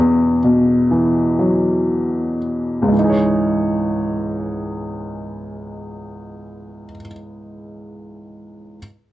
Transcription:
upright piano
Already playing: E3 F#3
0.00 E2
0.44 B2
0.91 E3
1.39 F#3
2.82 C#2
2.88 G#2
2.93 E3
2.99 D#4
3.04 G#4
3.09 C#5

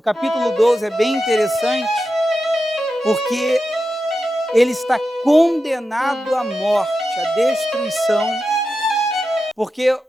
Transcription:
violin
0.16 E4
0.42 B4
0.56 C#5
0.67 D#5
0.90 E5
1.14 F#5
1.37 E5
1.60 D#5
1.84 G#5
1.98 F#5
2.08 E5
2.32 D#5
2.43 E5
2.54 D#5
2.78 C#5
2.90 B4
3.02 C#5
3.26 B4
3.38 C#5
3.49 D#5
3.73 E5
4.11 F#5
4.23 E5
4.48 B4
6.00 C4
6.26 C5
6.39 C#5
6.50 D#5
6.75 E5
7.00 F#5
7.24 E5
7.49 D#5
7.73 C#5
7.85 D#5
7.96 E5
8.20 F#5
8.43 G#5
8.67 A5
8.90 G#5
9.13 F#5
9.25 E5
9.37 D#5

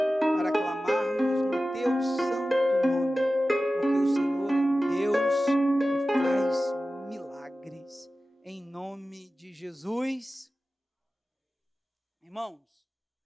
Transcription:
ukulele
Already playing: D#4 G4 A#4 D#5
0.21 D#4
0.54 G#4
0.88 G#4 C5
1.19 C4
1.52 F4
1.86 C4
2.19 F4
2.51 C5
2.83 C4
3.16 C5
3.50 G#4 C#5
3.82 C#4
4.16 F4
4.49 C#4
4.82 F4
5.14 C#5
5.47 C#4
5.80 C#5
6.09 G#4
6.14 C4
6.20 F4
6.24 C5

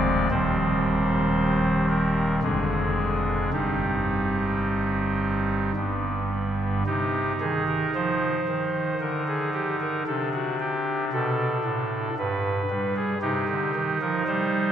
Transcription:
pipe organ
Already playing: D1 D2 F3 G#3 C4 D5
0.31 D#1 D#2 D#3 G3 C4 C5
1.89 A#4
2.42 F1 F2 D3 G#3 D4 G#4
3.53 G1 G2 G3 C4 D#4 G4
5.76 G1 G2 G3 B3 D4
6.86 C3 D#4 G4
7.40 D#3 G#4
7.68 A#4
7.95 F3 C5
8.48 D#3
9.00 D3 A#4
9.27 G#4
9.54 G4
9.80 A#4
10.07 C3 D4 A4
10.33 F#4
10.60 G4
11.13 B2 A4
11.65 A2
12.18 G2 B4
12.70 G3
12.96 G#4
13.21 C3 D#4 G4
13.49 D3
13.75 D#3
14.01 F3 A#4
14.27 G3 C5

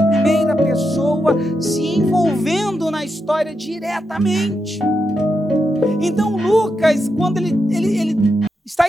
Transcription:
felt piano
Already playing: G#2 E5
0.25 B3 E4 D#5
0.58 E3 B3 E4 C#5
0.93 B3 E4
1.28 E3 B3 E4 B4
1.65 B3 E4 G#4
1.95 A2 E3 A3
2.00 C#4 F#4
4.17 G#2
4.50 G#3
4.81 B3 D#4 F#5
5.16 D#3 D#5
5.50 B3 D#4 C#5
5.82 G#3 B4
6.17 A2
6.50 A3 A4
6.83 A3 C#4
7.17 E3
7.50 A3 C#4
7.85 A3
8.18 G#2

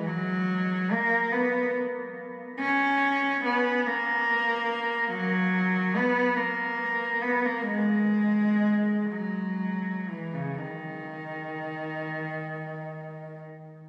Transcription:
cello
0.07 F#3
0.92 A#3
1.32 B3
2.60 C#4
3.46 B3
3.86 A#3
5.12 F#3
5.96 B3
6.36 A#3
7.22 B3
7.45 A#3
7.66 G#3
9.12 F#3
10.08 E3
10.33 C#3
10.59 D#3

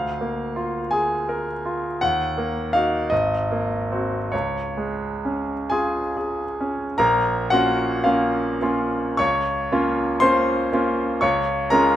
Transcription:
grand piano
Already playing: D2 F5
0.21 A#3
0.56 F4
0.91 G#4 G#5
1.29 A#4
1.66 F4
2.01 D#2 F#5
2.38 A#3
2.73 D#4 F#4 F5
3.10 G#1 D#5
3.52 A#3
3.92 C4 F#4
4.32 C#2 C#5
4.77 G#3
5.25 C#4
5.70 F4 G#4 G#5
6.17 G#4
6.61 C#4
6.98 A#1 A#4 A#5
7.50 A#3 C#4 F4 F#4 F#5
8.04 A#3 C#4 F4 F5
8.62 A#3 C#4 F4
9.17 C#2 C#5 C#6
9.72 A#3 C#4 F4
10.20 A#3 C#4 F4 C5 C6
10.73 A#3 C#4 F4
11.21 C#2 C#5 C#6
11.70 G#3 C#4 F4 A#4 A#5

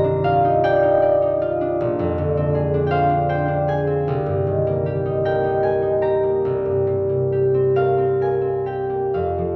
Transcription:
harp
Already playing: C2 G2 D#3 C4 D#4 F4 C5 F5 A#5 C6
0.04 D4
0.24 F4 F5
0.45 D#4
0.64 D5 G5
0.83 D#4
1.02 D5
1.22 D#4
1.42 F4
1.61 D4
1.81 A#1
1.99 F2
2.18 D3
2.37 C4
2.55 G#4
2.74 D4
2.87 G5
2.91 C5 F5
3.10 D4
3.29 C5 G5
3.48 D4
3.68 G#4 G#5
3.87 C4
4.08 C2
4.26 G2
4.47 D#3
4.67 A#3
4.86 G4
5.06 D#4
5.25 A#4 G5
5.44 D#4
5.63 A#4 G#5
5.82 D#4
6.02 G4 A#5
6.23 A#3
6.45 C2
6.65 G2
6.87 C3
7.09 A#3
7.32 G4
7.54 C4
7.76 A#4 F5
7.98 C4
8.21 A#4 G#5
8.41 C4
8.66 G4 G5
8.90 A#3
9.14 F2 F5
9.38 F3

